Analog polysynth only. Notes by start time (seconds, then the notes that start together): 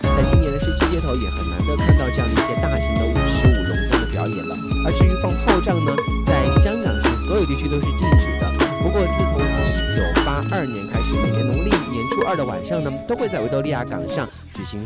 0.04 E2 G#2 C#3
3.15 C#2 A2 C#3
6.27 E2 G#2 C#3
9.39 C#2 A2 C#3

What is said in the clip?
在新年的市区街头，也很难得看到这样的一些大型的舞狮、舞龙灯的表演了。而至于放炮仗呢，在香港是所有地区都是禁止的。不过，自从一九八二年开始，每年农历年初二的晚上呢，都会在维多利亚港上举行。